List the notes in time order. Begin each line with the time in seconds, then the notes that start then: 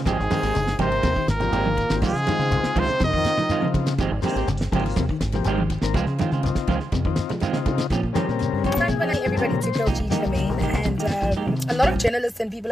0.05 G#1 G#2 D#3 F3 G#3 C4 G4 G#4, kick, ride bell, low conga, shekere
0.20 G#1, muted clean electric guitar stroke, snare
0.30 D#3 G#3 A#3 C4 G4, snare, ride bell, high conga, shekere
0.43 G#1 G#3 C4 G4, snare, ride bell, shekere
0.55 G1 C#3, muted clean electric guitar stroke, ride bell, shekere
0.67 snare
0.79 G#1 C3 C#3 D#3 G#3 A#3 C4 G4 A#4 C5, kick, ride bell, high conga, shekere
0.85 C4
0.92 muted clean electric guitar stroke, ride bell
1.03 D#2 C3, kick, ride bell, high conga, shekere
1.16 D#3, muted clean electric guitar stroke, kick
1.27 G#1 A#2 A#4, muted clean electric guitar stroke, snare, ride bell, shekere
1.34 A#3
1.40 F3 A#3 C4 G4, muted clean electric guitar stroke, ride bell, low conga, shekere
1.52 G#1 D#3 G#3 C4 G4, ride bell, shekere
1.65 D#3, high conga
1.77 muted clean electric guitar stroke, kick, ride bell, shekere
1.89 G#1 D#3 A#3 C4 G4, muted clean electric guitar stroke, snare, shekere
2.02 C#2 G#2 D#3 F3 G#3 C4 F4, kick, ride bell, low conga, shekere
2.06 G#3 G#4
2.15 C#3, muted clean electric guitar stroke, snare
2.27 D#3 G#3 C4 F4, snare, ride bell, high conga, shekere
2.39 C#3 C4 F4, shekere
2.50 C2 C#3 C4 D#4 F4, muted clean electric guitar stroke, ride bell, shekere
2.64 snare
2.76 C#2 C3 C#3 D#3 G#3 C4 F4 C5, kick, ride bell, high conga, shekere
2.88 muted clean electric guitar stroke, low conga
3.00 F2 C3 D#3, kick, ride bell, high conga, shekere
3.04 D#4 D#5
3.11 D#3 C4 D#4 F4, kick
3.24 muted clean electric guitar stroke, snare, ride bell, shekere
3.37 F3, muted clean electric guitar stroke, snare, ride bell, low conga, shekere
3.49 D#3 G#3 C4 F4, ride bell, shekere
3.60 C#3 C4 D#4 F4, high conga
3.74 C#3, muted clean electric guitar stroke, kick, ride bell, high conga, shekere
3.87 C#3, muted clean electric guitar stroke, snare, ride bell, shekere
3.98 G#1 D#3 F3 G#3 C4 G4, kick, ride bell, low conga, shekere
4.12 G#1, muted clean electric guitar stroke
4.22 D#3 G#3 A#3 C4 G4, ride bell, high conga, shekere
4.26 G4
4.36 G#1 G#3 C4 G4, ride bell, shekere
4.47 G1 C#3, muted clean electric guitar stroke, ride bell, shekere
4.61 snare
4.72 G#1 C#3 D#3 G#3 A#3 C4 F4, kick, ride bell, high conga, shekere
4.76 G4
4.86 muted clean electric guitar stroke, snare, ride bell
4.96 D#2 C3, kick, snare, ride bell, high conga, shekere
5.09 D#3, muted clean electric guitar stroke, kick
5.20 G#1, muted clean electric guitar stroke, snare, ride bell, shekere
5.32 F3 A#3 C4 G4, muted clean electric guitar stroke, snare, ride bell, low conga, shekere
5.44 G#1 D#3 G#3 C4 G4, ride bell, shekere
5.58 D#3, high conga
5.70 muted clean electric guitar stroke, kick, ride bell, shekere
5.82 G#1 D#3 A#3 C4 A#4, muted clean electric guitar stroke, snare, shekere
5.94 C#2 F3 G#3 C4 F4, muted clean electric guitar stroke, kick, ride bell, low conga, shekere
6.06 C#3, muted clean electric guitar stroke, snare
6.18 D#3 G#3 C4 F4, snare, ride bell, high conga, shekere
6.31 C#3 G#3 C4 F4, snare, shekere
6.43 C2 C#3 C4 D#4 F4, muted clean electric guitar stroke, ride bell, shekere
6.55 kick, snare
6.67 C#2 C#3 D#3 G#3 C4 F4, kick, ride bell, high conga, shekere
6.80 muted clean electric guitar stroke, snare
6.92 F2 C3, kick, ride bell, high conga, shekere
7.05 D#3 C4 D#4 F4, muted clean electric guitar stroke, kick
7.16 muted clean electric guitar stroke, snare, ride bell, shekere
7.29 F3, muted clean electric guitar stroke, snare, ride bell, low conga, shekere
7.40 D#3 G#3 C4 F4, ride bell, high conga, shekere
7.53 C#3 C4 D#4 F4, snare
7.66 C#3, muted clean electric guitar stroke, kick, ride bell, low conga, shekere
7.78 C#3, muted clean electric guitar stroke, snare, ride bell, low conga, shekere
7.90 A#2 F3 C4 C#4 G4, kick, snare, closed hi-hat, low conga, shekere
8.03 muted clean electric guitar stroke, kick
8.13 C#3 D#3 F3 G3 C4 C#4 G4 A#4, snare, closed hi-hat, high conga, shekere
8.28 A#2, muted clean electric guitar stroke, snare, shekere
8.39 C#3, closed hi-hat, shekere
8.53 G2, muted clean electric guitar stroke
8.64 C#3 F3 C4 C#4 G4 C#5, kick, closed hi-hat, high conga, shekere
8.77 A#2, muted clean electric guitar stroke, kick, snare, closed hi-hat
8.88 C3 G#4, muted clean electric guitar stroke, kick, closed hi-hat, high conga, shekere
9.02 F3 C4 C#4 G4
9.13 muted clean electric guitar stroke, snare, closed hi-hat, shekere
9.25 G2 F3, low conga, shekere
9.34 C#3 G3 C4 A4 A#4, shekere
9.38 F3 C4 C#4 G4, closed hi-hat
9.50 A#2 C#3, muted clean electric guitar stroke, high conga
9.61 C5, muted clean electric guitar stroke, closed hi-hat, high conga, shekere
9.74 C#3, snare, shekere
9.86 C2 F3 A#3 D#4 G4, kick, closed hi-hat, low conga, shekere
10.00 muted clean electric guitar stroke, kick
10.10 D#3 G3 A#3 D#4 G4, snare, closed hi-hat, high conga, shekere
10.24 C2, muted clean electric guitar stroke, shekere
10.35 C#3, snare, closed hi-hat, shekere
10.49 A#1, muted clean electric guitar stroke, snare
10.59 C#3 A#3, kick, snare, closed hi-hat, high conga, shekere
10.63 D#4 G4
10.73 C2, muted clean electric guitar stroke, kick, snare, closed hi-hat, low conga
10.83 C3, kick, closed hi-hat, high conga, shekere
10.88 muted clean electric guitar stroke
10.98 D#3 A#3 D#4 G4
11.07 snare, closed hi-hat, shekere
11.13 muted clean electric guitar stroke
11.21 A#1 F3, snare, closed hi-hat, low conga, shekere
11.32 closed hi-hat, shekere
11.36 A#3 D#4 G4
11.47 C3 D#3, high conga
11.56 muted clean electric guitar stroke, closed hi-hat, shekere
11.69 D#3, snare, closed hi-hat, shekere
11.82 A#1 F3 G3 C4 C#4 G4, kick, closed hi-hat, low conga, shekere
11.96 muted clean electric guitar stroke, kick